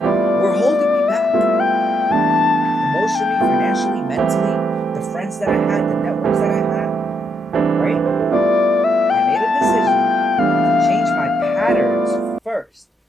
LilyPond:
<<
  \new Staff \with { instrumentName = "Soft synth lead" } { \time 4/4 \key g \mixolydian \tempo 4 = 116 d''2 e''4 g''4 | a''4 a''4 g''4. r8 | r1 | r1 |
d''4 e''8 g''8 a''8 a''8 g''4 | f''2 d''4. r8 | }
  \new Staff \with { instrumentName = "Grand piano" } { \time 4/4 \key g \mixolydian r1 | r1 | r1 | r2. r16 <b' e''>16 <g' c''>16 <e' a'>16~ |
<e' a'>16 r2. r8. | r1 | }
  \new Staff \with { instrumentName = "Grand piano" } { \time 4/4 \key g \mixolydian <g a b e' f'>4. r4 <g a b e' f'>4 r8 | <e g a b d'>4. r4 <g a b e' f'>4 r8 | <e g a c' g'>4. r4 <e g a c' d'>4 r8 | <e g a c' g'>4. r4 <e g a c' d'>4 r8 |
<g a b e' f'>4. r4 <g a b e' f'>4 r8 | <e g a b d'>4. r4 <g a b e' f'>4 r8 | }
>>